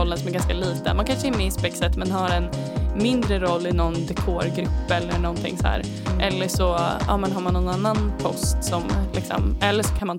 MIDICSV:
0, 0, Header, 1, 4, 480
1, 0, Start_track
1, 0, Key_signature, -4, "major"
1, 0, Tempo, 472441
1, 885, Time_signature, 4, 2, 24, 8
1, 10153, End_track
2, 0, Start_track
2, 0, Title_t, "Tine electric piano"
2, 0, Program_c, 0, 4
2, 0, Note_on_c, 0, 53, 96
2, 0, Note_on_c, 0, 56, 88
2, 0, Note_on_c, 0, 60, 88
2, 0, Note_on_c, 0, 63, 112
2, 375, Note_off_c, 0, 53, 0
2, 378, Note_off_c, 0, 56, 0
2, 380, Note_off_c, 0, 60, 0
2, 383, Note_off_c, 0, 63, 0
2, 399, Note_on_c, 0, 53, 96
2, 402, Note_on_c, 0, 56, 89
2, 405, Note_on_c, 0, 60, 93
2, 409, Note_on_c, 0, 63, 107
2, 856, Note_off_c, 0, 53, 0
2, 857, Note_off_c, 0, 56, 0
2, 859, Note_off_c, 0, 60, 0
2, 861, Note_off_c, 0, 63, 0
2, 874, Note_on_c, 0, 53, 97
2, 879, Note_on_c, 0, 58, 89
2, 884, Note_on_c, 0, 60, 83
2, 889, Note_on_c, 0, 63, 105
2, 2293, Note_off_c, 0, 53, 0
2, 2296, Note_off_c, 0, 58, 0
2, 2298, Note_off_c, 0, 60, 0
2, 2301, Note_off_c, 0, 63, 0
2, 2320, Note_on_c, 0, 53, 98
2, 2322, Note_on_c, 0, 56, 91
2, 2326, Note_on_c, 0, 60, 91
2, 2328, Note_on_c, 0, 63, 104
2, 2776, Note_off_c, 0, 53, 0
2, 2777, Note_off_c, 0, 56, 0
2, 2779, Note_off_c, 0, 60, 0
2, 2780, Note_off_c, 0, 63, 0
2, 2795, Note_on_c, 0, 53, 93
2, 2801, Note_on_c, 0, 56, 89
2, 2807, Note_on_c, 0, 60, 85
2, 2812, Note_on_c, 0, 63, 104
2, 4214, Note_off_c, 0, 53, 0
2, 4217, Note_off_c, 0, 56, 0
2, 4220, Note_off_c, 0, 60, 0
2, 4222, Note_off_c, 0, 63, 0
2, 4242, Note_on_c, 0, 53, 93
2, 4244, Note_on_c, 0, 56, 85
2, 4247, Note_on_c, 0, 60, 90
2, 4250, Note_on_c, 0, 63, 107
2, 4697, Note_off_c, 0, 53, 0
2, 4698, Note_off_c, 0, 56, 0
2, 4700, Note_off_c, 0, 60, 0
2, 4701, Note_off_c, 0, 63, 0
2, 4716, Note_on_c, 0, 53, 98
2, 4722, Note_on_c, 0, 58, 88
2, 4727, Note_on_c, 0, 60, 86
2, 4733, Note_on_c, 0, 63, 105
2, 6134, Note_off_c, 0, 53, 0
2, 6137, Note_off_c, 0, 58, 0
2, 6140, Note_off_c, 0, 60, 0
2, 6143, Note_off_c, 0, 63, 0
2, 6160, Note_on_c, 0, 53, 95
2, 6161, Note_on_c, 0, 56, 87
2, 6165, Note_on_c, 0, 60, 90
2, 6168, Note_on_c, 0, 63, 107
2, 6616, Note_off_c, 0, 53, 0
2, 6617, Note_off_c, 0, 56, 0
2, 6619, Note_off_c, 0, 60, 0
2, 6620, Note_off_c, 0, 63, 0
2, 6640, Note_on_c, 0, 53, 97
2, 6645, Note_on_c, 0, 56, 88
2, 6651, Note_on_c, 0, 60, 87
2, 6657, Note_on_c, 0, 63, 103
2, 8057, Note_off_c, 0, 53, 0
2, 8059, Note_off_c, 0, 56, 0
2, 8062, Note_off_c, 0, 60, 0
2, 8065, Note_off_c, 0, 63, 0
2, 8079, Note_on_c, 0, 53, 101
2, 8082, Note_on_c, 0, 56, 91
2, 8087, Note_on_c, 0, 60, 90
2, 8088, Note_on_c, 0, 63, 110
2, 8536, Note_off_c, 0, 53, 0
2, 8537, Note_off_c, 0, 56, 0
2, 8540, Note_off_c, 0, 60, 0
2, 8540, Note_off_c, 0, 63, 0
2, 8557, Note_on_c, 0, 53, 92
2, 8564, Note_on_c, 0, 58, 92
2, 8569, Note_on_c, 0, 60, 94
2, 8572, Note_on_c, 0, 63, 108
2, 9975, Note_off_c, 0, 53, 0
2, 9978, Note_off_c, 0, 58, 0
2, 9981, Note_off_c, 0, 60, 0
2, 9982, Note_off_c, 0, 63, 0
2, 10001, Note_on_c, 0, 53, 101
2, 10004, Note_on_c, 0, 56, 93
2, 10006, Note_on_c, 0, 60, 91
2, 10008, Note_on_c, 0, 63, 107
2, 10153, Note_off_c, 0, 53, 0
2, 10153, Note_off_c, 0, 56, 0
2, 10153, Note_off_c, 0, 60, 0
2, 10153, Note_off_c, 0, 63, 0
2, 10153, End_track
3, 0, Start_track
3, 0, Title_t, "Analog synth bass"
3, 0, Program_c, 1, 38
3, 164, Note_on_c, 1, 49, 86
3, 404, Note_on_c, 1, 37, 87
3, 420, Note_off_c, 1, 49, 0
3, 486, Note_off_c, 1, 37, 0
3, 644, Note_on_c, 1, 49, 111
3, 803, Note_off_c, 1, 49, 0
3, 884, Note_on_c, 1, 32, 101
3, 966, Note_off_c, 1, 32, 0
3, 1123, Note_on_c, 1, 44, 85
3, 1249, Note_off_c, 1, 44, 0
3, 1255, Note_on_c, 1, 32, 43
3, 1343, Note_off_c, 1, 32, 0
3, 1364, Note_on_c, 1, 32, 102
3, 1446, Note_off_c, 1, 32, 0
3, 1604, Note_on_c, 1, 44, 109
3, 1686, Note_off_c, 1, 44, 0
3, 1845, Note_on_c, 1, 32, 96
3, 2003, Note_off_c, 1, 32, 0
3, 2087, Note_on_c, 1, 44, 89
3, 2326, Note_on_c, 1, 32, 82
3, 2341, Note_off_c, 1, 44, 0
3, 2407, Note_off_c, 1, 32, 0
3, 2565, Note_on_c, 1, 49, 109
3, 2723, Note_off_c, 1, 49, 0
3, 2807, Note_on_c, 1, 37, 106
3, 2888, Note_off_c, 1, 37, 0
3, 3046, Note_on_c, 1, 49, 92
3, 3171, Note_off_c, 1, 49, 0
3, 3177, Note_on_c, 1, 37, 42
3, 3264, Note_off_c, 1, 37, 0
3, 3287, Note_on_c, 1, 37, 99
3, 3368, Note_off_c, 1, 37, 0
3, 3522, Note_on_c, 1, 49, 105
3, 3605, Note_off_c, 1, 49, 0
3, 3768, Note_on_c, 1, 37, 102
3, 3848, Note_off_c, 1, 37, 0
3, 3893, Note_on_c, 1, 49, 42
3, 3982, Note_off_c, 1, 49, 0
3, 4006, Note_on_c, 1, 49, 101
3, 4129, Note_off_c, 1, 49, 0
3, 4135, Note_on_c, 1, 37, 45
3, 4223, Note_off_c, 1, 37, 0
3, 4247, Note_on_c, 1, 37, 88
3, 4327, Note_off_c, 1, 37, 0
3, 4488, Note_on_c, 1, 49, 96
3, 4644, Note_off_c, 1, 49, 0
3, 4726, Note_on_c, 1, 32, 99
3, 4807, Note_off_c, 1, 32, 0
3, 4966, Note_on_c, 1, 44, 92
3, 5089, Note_off_c, 1, 44, 0
3, 5096, Note_on_c, 1, 32, 41
3, 5183, Note_off_c, 1, 32, 0
3, 5207, Note_on_c, 1, 32, 97
3, 5287, Note_off_c, 1, 32, 0
3, 5447, Note_on_c, 1, 44, 107
3, 5527, Note_off_c, 1, 44, 0
3, 5686, Note_on_c, 1, 32, 86
3, 5843, Note_off_c, 1, 32, 0
3, 5926, Note_on_c, 1, 44, 85
3, 6166, Note_on_c, 1, 32, 87
3, 6181, Note_off_c, 1, 44, 0
3, 6247, Note_off_c, 1, 32, 0
3, 6406, Note_on_c, 1, 49, 110
3, 6564, Note_off_c, 1, 49, 0
3, 6645, Note_on_c, 1, 37, 101
3, 6726, Note_off_c, 1, 37, 0
3, 6888, Note_on_c, 1, 49, 92
3, 7013, Note_off_c, 1, 49, 0
3, 7019, Note_on_c, 1, 37, 42
3, 7105, Note_off_c, 1, 37, 0
3, 7126, Note_on_c, 1, 37, 96
3, 7207, Note_off_c, 1, 37, 0
3, 7370, Note_on_c, 1, 49, 107
3, 7449, Note_off_c, 1, 49, 0
3, 7606, Note_on_c, 1, 37, 89
3, 7733, Note_off_c, 1, 37, 0
3, 7739, Note_on_c, 1, 49, 43
3, 7825, Note_off_c, 1, 49, 0
3, 7847, Note_on_c, 1, 49, 84
3, 8087, Note_on_c, 1, 37, 85
3, 8102, Note_off_c, 1, 49, 0
3, 8167, Note_off_c, 1, 37, 0
3, 8326, Note_on_c, 1, 49, 111
3, 8483, Note_off_c, 1, 49, 0
3, 8564, Note_on_c, 1, 32, 102
3, 8646, Note_off_c, 1, 32, 0
3, 8808, Note_on_c, 1, 44, 89
3, 8932, Note_off_c, 1, 44, 0
3, 8938, Note_on_c, 1, 32, 39
3, 9025, Note_off_c, 1, 32, 0
3, 9045, Note_on_c, 1, 32, 100
3, 9126, Note_off_c, 1, 32, 0
3, 9287, Note_on_c, 1, 44, 111
3, 9367, Note_off_c, 1, 44, 0
3, 9526, Note_on_c, 1, 32, 96
3, 9683, Note_off_c, 1, 32, 0
3, 9764, Note_on_c, 1, 44, 88
3, 10006, Note_on_c, 1, 32, 84
3, 10021, Note_off_c, 1, 44, 0
3, 10087, Note_off_c, 1, 32, 0
3, 10153, End_track
4, 0, Start_track
4, 0, Title_t, "Drums"
4, 53, Note_on_c, 9, 42, 27
4, 154, Note_off_c, 9, 42, 0
4, 162, Note_on_c, 9, 46, 104
4, 164, Note_on_c, 9, 69, 82
4, 264, Note_off_c, 9, 46, 0
4, 266, Note_off_c, 9, 69, 0
4, 294, Note_on_c, 9, 42, 55
4, 296, Note_on_c, 9, 69, 49
4, 396, Note_off_c, 9, 42, 0
4, 397, Note_off_c, 9, 69, 0
4, 404, Note_on_c, 9, 36, 110
4, 404, Note_on_c, 9, 39, 107
4, 405, Note_on_c, 9, 42, 47
4, 406, Note_on_c, 9, 69, 33
4, 506, Note_off_c, 9, 36, 0
4, 506, Note_off_c, 9, 39, 0
4, 506, Note_off_c, 9, 42, 0
4, 508, Note_off_c, 9, 69, 0
4, 534, Note_on_c, 9, 42, 27
4, 635, Note_off_c, 9, 42, 0
4, 643, Note_on_c, 9, 46, 104
4, 645, Note_on_c, 9, 69, 84
4, 745, Note_off_c, 9, 46, 0
4, 747, Note_off_c, 9, 69, 0
4, 775, Note_on_c, 9, 42, 54
4, 776, Note_on_c, 9, 69, 46
4, 876, Note_off_c, 9, 42, 0
4, 878, Note_off_c, 9, 69, 0
4, 884, Note_on_c, 9, 36, 105
4, 887, Note_on_c, 9, 42, 57
4, 888, Note_on_c, 9, 69, 37
4, 986, Note_off_c, 9, 36, 0
4, 988, Note_off_c, 9, 42, 0
4, 990, Note_off_c, 9, 69, 0
4, 1015, Note_on_c, 9, 42, 26
4, 1117, Note_off_c, 9, 42, 0
4, 1125, Note_on_c, 9, 46, 107
4, 1127, Note_on_c, 9, 69, 86
4, 1227, Note_off_c, 9, 46, 0
4, 1228, Note_off_c, 9, 69, 0
4, 1256, Note_on_c, 9, 42, 53
4, 1257, Note_on_c, 9, 69, 45
4, 1357, Note_off_c, 9, 42, 0
4, 1359, Note_off_c, 9, 69, 0
4, 1364, Note_on_c, 9, 36, 105
4, 1365, Note_on_c, 9, 39, 126
4, 1365, Note_on_c, 9, 42, 57
4, 1366, Note_on_c, 9, 69, 36
4, 1466, Note_off_c, 9, 36, 0
4, 1466, Note_off_c, 9, 39, 0
4, 1466, Note_off_c, 9, 42, 0
4, 1468, Note_off_c, 9, 69, 0
4, 1495, Note_on_c, 9, 42, 28
4, 1597, Note_off_c, 9, 42, 0
4, 1606, Note_on_c, 9, 46, 100
4, 1608, Note_on_c, 9, 69, 83
4, 1708, Note_off_c, 9, 46, 0
4, 1709, Note_off_c, 9, 69, 0
4, 1736, Note_on_c, 9, 42, 57
4, 1738, Note_on_c, 9, 69, 52
4, 1838, Note_off_c, 9, 42, 0
4, 1840, Note_off_c, 9, 69, 0
4, 1845, Note_on_c, 9, 36, 110
4, 1845, Note_on_c, 9, 42, 57
4, 1847, Note_on_c, 9, 69, 35
4, 1947, Note_off_c, 9, 36, 0
4, 1947, Note_off_c, 9, 42, 0
4, 1948, Note_off_c, 9, 69, 0
4, 1976, Note_on_c, 9, 42, 31
4, 2078, Note_off_c, 9, 42, 0
4, 2084, Note_on_c, 9, 46, 99
4, 2086, Note_on_c, 9, 69, 82
4, 2186, Note_off_c, 9, 46, 0
4, 2188, Note_off_c, 9, 69, 0
4, 2215, Note_on_c, 9, 42, 56
4, 2217, Note_on_c, 9, 69, 49
4, 2317, Note_off_c, 9, 42, 0
4, 2319, Note_off_c, 9, 69, 0
4, 2326, Note_on_c, 9, 36, 104
4, 2326, Note_on_c, 9, 39, 111
4, 2326, Note_on_c, 9, 42, 51
4, 2328, Note_on_c, 9, 69, 35
4, 2428, Note_off_c, 9, 36, 0
4, 2428, Note_off_c, 9, 39, 0
4, 2428, Note_off_c, 9, 42, 0
4, 2430, Note_off_c, 9, 69, 0
4, 2458, Note_on_c, 9, 42, 28
4, 2559, Note_off_c, 9, 42, 0
4, 2568, Note_on_c, 9, 46, 95
4, 2569, Note_on_c, 9, 69, 84
4, 2669, Note_off_c, 9, 46, 0
4, 2671, Note_off_c, 9, 69, 0
4, 2698, Note_on_c, 9, 42, 51
4, 2700, Note_on_c, 9, 69, 50
4, 2800, Note_off_c, 9, 42, 0
4, 2801, Note_off_c, 9, 69, 0
4, 2806, Note_on_c, 9, 42, 56
4, 2807, Note_on_c, 9, 36, 107
4, 2808, Note_on_c, 9, 69, 34
4, 2908, Note_off_c, 9, 36, 0
4, 2908, Note_off_c, 9, 42, 0
4, 2910, Note_off_c, 9, 69, 0
4, 2937, Note_on_c, 9, 42, 27
4, 3039, Note_off_c, 9, 42, 0
4, 3047, Note_on_c, 9, 46, 110
4, 3048, Note_on_c, 9, 69, 86
4, 3148, Note_off_c, 9, 46, 0
4, 3150, Note_off_c, 9, 69, 0
4, 3177, Note_on_c, 9, 42, 55
4, 3178, Note_on_c, 9, 69, 46
4, 3278, Note_off_c, 9, 42, 0
4, 3280, Note_off_c, 9, 69, 0
4, 3286, Note_on_c, 9, 39, 118
4, 3287, Note_on_c, 9, 36, 102
4, 3287, Note_on_c, 9, 42, 56
4, 3288, Note_on_c, 9, 69, 35
4, 3388, Note_off_c, 9, 39, 0
4, 3388, Note_off_c, 9, 42, 0
4, 3389, Note_off_c, 9, 36, 0
4, 3390, Note_off_c, 9, 69, 0
4, 3417, Note_on_c, 9, 42, 27
4, 3519, Note_off_c, 9, 42, 0
4, 3525, Note_on_c, 9, 39, 64
4, 3526, Note_on_c, 9, 46, 102
4, 3527, Note_on_c, 9, 69, 82
4, 3627, Note_off_c, 9, 39, 0
4, 3627, Note_off_c, 9, 46, 0
4, 3629, Note_off_c, 9, 69, 0
4, 3657, Note_on_c, 9, 42, 60
4, 3659, Note_on_c, 9, 69, 49
4, 3759, Note_off_c, 9, 42, 0
4, 3760, Note_off_c, 9, 69, 0
4, 3767, Note_on_c, 9, 36, 123
4, 3767, Note_on_c, 9, 42, 55
4, 3769, Note_on_c, 9, 69, 34
4, 3869, Note_off_c, 9, 36, 0
4, 3869, Note_off_c, 9, 42, 0
4, 3870, Note_off_c, 9, 69, 0
4, 3899, Note_on_c, 9, 42, 29
4, 4000, Note_off_c, 9, 42, 0
4, 4006, Note_on_c, 9, 46, 107
4, 4008, Note_on_c, 9, 69, 82
4, 4108, Note_off_c, 9, 46, 0
4, 4110, Note_off_c, 9, 69, 0
4, 4136, Note_on_c, 9, 42, 56
4, 4138, Note_on_c, 9, 69, 45
4, 4237, Note_off_c, 9, 42, 0
4, 4239, Note_off_c, 9, 69, 0
4, 4243, Note_on_c, 9, 39, 115
4, 4243, Note_on_c, 9, 42, 52
4, 4245, Note_on_c, 9, 69, 34
4, 4246, Note_on_c, 9, 36, 104
4, 4345, Note_off_c, 9, 39, 0
4, 4345, Note_off_c, 9, 42, 0
4, 4347, Note_off_c, 9, 69, 0
4, 4348, Note_off_c, 9, 36, 0
4, 4373, Note_on_c, 9, 42, 27
4, 4475, Note_off_c, 9, 42, 0
4, 4483, Note_on_c, 9, 46, 101
4, 4485, Note_on_c, 9, 69, 80
4, 4584, Note_off_c, 9, 46, 0
4, 4586, Note_off_c, 9, 69, 0
4, 4615, Note_on_c, 9, 42, 57
4, 4617, Note_on_c, 9, 69, 47
4, 4717, Note_off_c, 9, 42, 0
4, 4718, Note_off_c, 9, 69, 0
4, 4725, Note_on_c, 9, 42, 57
4, 4725, Note_on_c, 9, 49, 80
4, 4726, Note_on_c, 9, 36, 106
4, 4726, Note_on_c, 9, 69, 34
4, 4826, Note_off_c, 9, 42, 0
4, 4826, Note_off_c, 9, 49, 0
4, 4828, Note_off_c, 9, 36, 0
4, 4828, Note_off_c, 9, 69, 0
4, 4854, Note_on_c, 9, 42, 27
4, 4956, Note_off_c, 9, 42, 0
4, 4963, Note_on_c, 9, 46, 113
4, 4963, Note_on_c, 9, 51, 78
4, 4965, Note_on_c, 9, 69, 79
4, 5065, Note_off_c, 9, 46, 0
4, 5065, Note_off_c, 9, 51, 0
4, 5066, Note_off_c, 9, 69, 0
4, 5095, Note_on_c, 9, 42, 54
4, 5096, Note_on_c, 9, 69, 42
4, 5196, Note_off_c, 9, 42, 0
4, 5198, Note_off_c, 9, 69, 0
4, 5205, Note_on_c, 9, 36, 104
4, 5205, Note_on_c, 9, 39, 127
4, 5205, Note_on_c, 9, 42, 57
4, 5206, Note_on_c, 9, 69, 35
4, 5306, Note_off_c, 9, 39, 0
4, 5306, Note_off_c, 9, 42, 0
4, 5307, Note_off_c, 9, 36, 0
4, 5308, Note_off_c, 9, 69, 0
4, 5336, Note_on_c, 9, 42, 26
4, 5438, Note_off_c, 9, 42, 0
4, 5447, Note_on_c, 9, 46, 102
4, 5447, Note_on_c, 9, 51, 77
4, 5449, Note_on_c, 9, 69, 77
4, 5549, Note_off_c, 9, 46, 0
4, 5549, Note_off_c, 9, 51, 0
4, 5551, Note_off_c, 9, 69, 0
4, 5577, Note_on_c, 9, 42, 58
4, 5578, Note_on_c, 9, 69, 47
4, 5678, Note_off_c, 9, 42, 0
4, 5680, Note_off_c, 9, 69, 0
4, 5685, Note_on_c, 9, 36, 119
4, 5686, Note_on_c, 9, 42, 57
4, 5688, Note_on_c, 9, 69, 33
4, 5787, Note_off_c, 9, 36, 0
4, 5788, Note_off_c, 9, 42, 0
4, 5790, Note_off_c, 9, 69, 0
4, 5819, Note_on_c, 9, 42, 30
4, 5920, Note_off_c, 9, 42, 0
4, 5929, Note_on_c, 9, 46, 103
4, 5929, Note_on_c, 9, 51, 76
4, 5931, Note_on_c, 9, 69, 80
4, 6031, Note_off_c, 9, 46, 0
4, 6031, Note_off_c, 9, 51, 0
4, 6032, Note_off_c, 9, 69, 0
4, 6058, Note_on_c, 9, 42, 59
4, 6060, Note_on_c, 9, 69, 48
4, 6160, Note_off_c, 9, 42, 0
4, 6162, Note_off_c, 9, 69, 0
4, 6165, Note_on_c, 9, 36, 112
4, 6168, Note_on_c, 9, 39, 122
4, 6168, Note_on_c, 9, 42, 52
4, 6170, Note_on_c, 9, 69, 32
4, 6267, Note_off_c, 9, 36, 0
4, 6270, Note_off_c, 9, 39, 0
4, 6270, Note_off_c, 9, 42, 0
4, 6272, Note_off_c, 9, 69, 0
4, 6298, Note_on_c, 9, 42, 27
4, 6400, Note_off_c, 9, 42, 0
4, 6406, Note_on_c, 9, 46, 108
4, 6406, Note_on_c, 9, 51, 74
4, 6408, Note_on_c, 9, 69, 79
4, 6507, Note_off_c, 9, 46, 0
4, 6507, Note_off_c, 9, 51, 0
4, 6509, Note_off_c, 9, 69, 0
4, 6537, Note_on_c, 9, 42, 55
4, 6538, Note_on_c, 9, 69, 47
4, 6638, Note_off_c, 9, 42, 0
4, 6640, Note_off_c, 9, 69, 0
4, 6645, Note_on_c, 9, 36, 118
4, 6647, Note_on_c, 9, 42, 56
4, 6648, Note_on_c, 9, 69, 33
4, 6746, Note_off_c, 9, 36, 0
4, 6748, Note_off_c, 9, 42, 0
4, 6750, Note_off_c, 9, 69, 0
4, 6777, Note_on_c, 9, 42, 27
4, 6879, Note_off_c, 9, 42, 0
4, 6885, Note_on_c, 9, 46, 114
4, 6885, Note_on_c, 9, 51, 80
4, 6887, Note_on_c, 9, 69, 80
4, 6987, Note_off_c, 9, 46, 0
4, 6987, Note_off_c, 9, 51, 0
4, 6989, Note_off_c, 9, 69, 0
4, 7015, Note_on_c, 9, 42, 54
4, 7017, Note_on_c, 9, 69, 45
4, 7116, Note_off_c, 9, 42, 0
4, 7118, Note_off_c, 9, 69, 0
4, 7124, Note_on_c, 9, 39, 125
4, 7124, Note_on_c, 9, 42, 52
4, 7125, Note_on_c, 9, 36, 110
4, 7126, Note_on_c, 9, 69, 31
4, 7225, Note_off_c, 9, 39, 0
4, 7225, Note_off_c, 9, 42, 0
4, 7226, Note_off_c, 9, 36, 0
4, 7227, Note_off_c, 9, 69, 0
4, 7256, Note_on_c, 9, 42, 27
4, 7357, Note_off_c, 9, 42, 0
4, 7365, Note_on_c, 9, 46, 114
4, 7365, Note_on_c, 9, 51, 78
4, 7367, Note_on_c, 9, 69, 77
4, 7466, Note_off_c, 9, 46, 0
4, 7466, Note_off_c, 9, 51, 0
4, 7468, Note_off_c, 9, 69, 0
4, 7495, Note_on_c, 9, 42, 57
4, 7497, Note_on_c, 9, 69, 45
4, 7597, Note_off_c, 9, 42, 0
4, 7598, Note_off_c, 9, 69, 0
4, 7605, Note_on_c, 9, 36, 127
4, 7605, Note_on_c, 9, 42, 53
4, 7606, Note_on_c, 9, 69, 34
4, 7706, Note_off_c, 9, 42, 0
4, 7707, Note_off_c, 9, 36, 0
4, 7708, Note_off_c, 9, 69, 0
4, 7734, Note_on_c, 9, 42, 28
4, 7836, Note_off_c, 9, 42, 0
4, 7845, Note_on_c, 9, 46, 112
4, 7845, Note_on_c, 9, 51, 77
4, 7847, Note_on_c, 9, 69, 76
4, 7947, Note_off_c, 9, 46, 0
4, 7947, Note_off_c, 9, 51, 0
4, 7949, Note_off_c, 9, 69, 0
4, 7978, Note_on_c, 9, 42, 55
4, 7980, Note_on_c, 9, 69, 43
4, 8079, Note_off_c, 9, 42, 0
4, 8081, Note_off_c, 9, 69, 0
4, 8085, Note_on_c, 9, 36, 113
4, 8086, Note_on_c, 9, 39, 114
4, 8086, Note_on_c, 9, 42, 53
4, 8088, Note_on_c, 9, 69, 32
4, 8187, Note_off_c, 9, 36, 0
4, 8188, Note_off_c, 9, 39, 0
4, 8188, Note_off_c, 9, 42, 0
4, 8189, Note_off_c, 9, 69, 0
4, 8216, Note_on_c, 9, 42, 27
4, 8317, Note_off_c, 9, 42, 0
4, 8325, Note_on_c, 9, 46, 117
4, 8325, Note_on_c, 9, 51, 73
4, 8327, Note_on_c, 9, 69, 75
4, 8426, Note_off_c, 9, 46, 0
4, 8426, Note_off_c, 9, 51, 0
4, 8428, Note_off_c, 9, 69, 0
4, 8457, Note_on_c, 9, 42, 53
4, 8458, Note_on_c, 9, 69, 42
4, 8558, Note_off_c, 9, 42, 0
4, 8560, Note_off_c, 9, 69, 0
4, 8564, Note_on_c, 9, 36, 127
4, 8567, Note_on_c, 9, 42, 54
4, 8569, Note_on_c, 9, 69, 33
4, 8666, Note_off_c, 9, 36, 0
4, 8669, Note_off_c, 9, 42, 0
4, 8671, Note_off_c, 9, 69, 0
4, 8696, Note_on_c, 9, 42, 26
4, 8798, Note_off_c, 9, 42, 0
4, 8806, Note_on_c, 9, 46, 121
4, 8806, Note_on_c, 9, 51, 84
4, 8808, Note_on_c, 9, 69, 80
4, 8908, Note_off_c, 9, 46, 0
4, 8908, Note_off_c, 9, 51, 0
4, 8910, Note_off_c, 9, 69, 0
4, 8937, Note_on_c, 9, 42, 53
4, 8939, Note_on_c, 9, 69, 43
4, 9039, Note_off_c, 9, 42, 0
4, 9041, Note_off_c, 9, 69, 0
4, 9045, Note_on_c, 9, 36, 115
4, 9046, Note_on_c, 9, 39, 120
4, 9047, Note_on_c, 9, 42, 56
4, 9048, Note_on_c, 9, 69, 32
4, 9146, Note_off_c, 9, 36, 0
4, 9148, Note_off_c, 9, 39, 0
4, 9148, Note_off_c, 9, 42, 0
4, 9150, Note_off_c, 9, 69, 0
4, 9177, Note_on_c, 9, 42, 26
4, 9279, Note_off_c, 9, 42, 0
4, 9287, Note_on_c, 9, 46, 119
4, 9287, Note_on_c, 9, 51, 83
4, 9288, Note_on_c, 9, 69, 77
4, 9388, Note_off_c, 9, 46, 0
4, 9388, Note_off_c, 9, 51, 0
4, 9390, Note_off_c, 9, 69, 0
4, 9417, Note_on_c, 9, 42, 53
4, 9418, Note_on_c, 9, 69, 43
4, 9518, Note_off_c, 9, 42, 0
4, 9520, Note_off_c, 9, 69, 0
4, 9525, Note_on_c, 9, 36, 127
4, 9528, Note_on_c, 9, 42, 51
4, 9529, Note_on_c, 9, 69, 30
4, 9626, Note_off_c, 9, 36, 0
4, 9629, Note_off_c, 9, 42, 0
4, 9631, Note_off_c, 9, 69, 0
4, 9657, Note_on_c, 9, 42, 27
4, 9759, Note_off_c, 9, 42, 0
4, 9766, Note_on_c, 9, 46, 113
4, 9766, Note_on_c, 9, 51, 76
4, 9767, Note_on_c, 9, 69, 80
4, 9867, Note_off_c, 9, 46, 0
4, 9867, Note_off_c, 9, 51, 0
4, 9869, Note_off_c, 9, 69, 0
4, 9896, Note_on_c, 9, 42, 54
4, 9897, Note_on_c, 9, 69, 45
4, 9997, Note_off_c, 9, 42, 0
4, 9999, Note_off_c, 9, 69, 0
4, 10005, Note_on_c, 9, 36, 113
4, 10005, Note_on_c, 9, 39, 118
4, 10005, Note_on_c, 9, 42, 48
4, 10007, Note_on_c, 9, 69, 33
4, 10106, Note_off_c, 9, 36, 0
4, 10106, Note_off_c, 9, 39, 0
4, 10106, Note_off_c, 9, 42, 0
4, 10108, Note_off_c, 9, 69, 0
4, 10153, End_track
0, 0, End_of_file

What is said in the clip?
rollen som är ganska liten. Man kanske är med i spexet men har en mindre roll i någon dekorgrupp eller någonting så här. Mm. Eller så ja, men har man någon annan post som liksom, eller så kan man